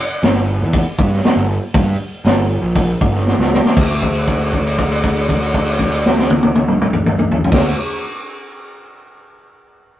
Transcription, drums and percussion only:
0.22 snare loud
0.22 open hi-hat medium
0.73 kick medium
0.73 open hi-hat medium
0.99 kick medium
1.13 snare soft
1.24 snare loud
1.24 open hi-hat medium
1.74 kick loud
1.74 open hi-hat medium
2.25 snare loud
2.25 open hi-hat medium
2.76 kick medium
2.76 open hi-hat medium
3.01 kick medium
3.15 snare soft
3.27 snare medium
3.40 snare medium
3.53 snare medium
3.65 snare medium
3.77 kick loud
3.77 crash medium
4.02 kick medium
4.02 crash soft
4.15 crash soft
4.28 kick medium
4.28 crash soft
4.41 crash soft
4.53 kick medium
4.53 crash soft
4.67 crash soft
4.79 kick medium
4.79 crash medium
4.92 crash soft
5.04 kick medium
5.04 crash soft
5.16 crash soft
5.29 kick medium
5.29 crash soft
5.42 crash medium
5.54 kick medium
5.54 crash medium
5.66 crash medium
5.79 kick medium
5.79 crash medium
5.92 crash medium
6.06 snare loud
6.19 snare medium
6.30 high tom loud
6.43 high tom medium
6.55 high tom medium
6.68 mid tom medium
6.81 mid tom loud
6.93 mid tom medium
7.06 mid tom loud
7.19 mid tom medium
7.31 floor tom medium
7.44 floor tom loud
7.52 kick loud
7.52 snare loud
7.52 crash loud

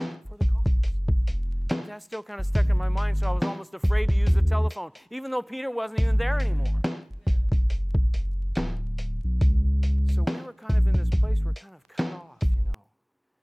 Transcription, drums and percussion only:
0.41 kick medium
0.41 closed hi-hat medium
0.66 kick loud
0.66 closed hi-hat soft
0.83 closed hi-hat medium
1.08 kick medium
1.27 closed hi-hat medium
1.69 snare loud
1.69 closed hi-hat medium
2.12 closed hi-hat medium
2.55 kick loud
2.55 closed hi-hat medium
2.97 closed hi-hat medium
3.23 closed hi-hat soft
3.42 snare loud
3.42 closed hi-hat medium
3.84 kick medium
3.84 closed hi-hat medium
4.09 kick loud
4.09 closed hi-hat soft
4.27 kick medium
4.27 closed hi-hat medium
4.71 closed hi-hat medium
4.95 closed hi-hat soft
5.98 kick loud
5.98 closed hi-hat medium
6.40 closed hi-hat medium
6.65 closed hi-hat soft
6.84 snare loud
6.84 closed hi-hat medium
7.27 kick medium
7.27 closed hi-hat medium
7.52 kick medium
7.52 closed hi-hat soft
7.70 closed hi-hat medium
7.95 kick loud
8.14 closed hi-hat medium
8.55 snare loud
8.55 closed hi-hat medium
8.98 closed hi-hat medium
9.41 kick loud
9.41 closed hi-hat loud
9.83 closed hi-hat medium
10.09 closed hi-hat soft
10.27 snare loud
10.27 closed hi-hat medium
10.69 kick medium
10.69 closed hi-hat medium
10.94 kick loud
10.94 closed hi-hat soft
11.12 kick medium
11.12 closed hi-hat medium
11.56 closed hi-hat medium
11.98 snare loud
11.98 closed hi-hat medium
12.41 kick medium
12.41 closed hi-hat medium

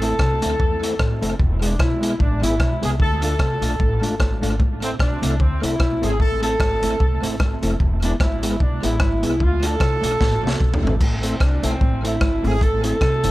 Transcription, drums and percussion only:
0.02 closed hi-hat medium
0.19 kick loud
0.19 cross-stick loud
0.42 closed hi-hat loud
0.60 kick loud
0.83 closed hi-hat medium
0.99 kick loud
0.99 cross-stick loud
1.22 closed hi-hat medium
1.40 kick loud
1.62 closed hi-hat medium
1.79 kick loud
1.79 cross-stick loud
2.03 closed hi-hat loud
2.20 kick loud
2.43 closed hi-hat loud
2.60 kick loud
2.60 cross-stick loud
2.83 closed hi-hat medium
3.00 kick loud
3.22 closed hi-hat medium
3.39 kick loud
3.39 cross-stick loud
3.62 closed hi-hat loud
3.80 kick loud
4.03 closed hi-hat medium
4.20 kick loud
4.20 cross-stick loud
4.43 closed hi-hat medium
4.60 kick loud
4.82 closed hi-hat medium
4.99 kick loud
4.99 cross-stick loud
5.23 closed hi-hat loud
5.40 kick loud
5.63 closed hi-hat loud
5.80 kick loud
5.80 cross-stick loud
6.03 closed hi-hat medium
6.20 kick medium
6.43 closed hi-hat medium
6.60 kick loud
6.60 cross-stick loud
6.83 closed hi-hat medium
7.00 kick loud
7.23 closed hi-hat medium
7.40 kick loud
7.40 cross-stick loud
7.63 closed hi-hat medium
7.80 kick medium
8.02 closed hi-hat medium
8.20 kick loud
8.20 cross-stick loud
8.43 closed hi-hat loud
8.60 kick loud
8.83 closed hi-hat medium
9.00 kick loud
9.00 cross-stick loud
9.23 closed hi-hat medium
9.40 kick loud
9.63 closed hi-hat medium
9.80 kick loud
9.80 cross-stick loud
10.04 closed hi-hat loud
10.21 kick loud
10.21 snare medium
10.47 snare medium
10.60 kick loud
10.74 floor tom medium
10.87 floor tom medium
11.01 kick loud
11.01 crash medium
11.23 closed hi-hat medium
11.40 kick loud
11.40 cross-stick loud
11.63 closed hi-hat loud
11.81 kick loud
12.05 closed hi-hat medium
12.21 kick loud
12.21 cross-stick loud
12.44 open hi-hat soft
12.61 kick loud
12.61 hi-hat pedal medium
12.84 closed hi-hat medium
13.01 kick loud
13.01 cross-stick loud
13.24 closed hi-hat medium

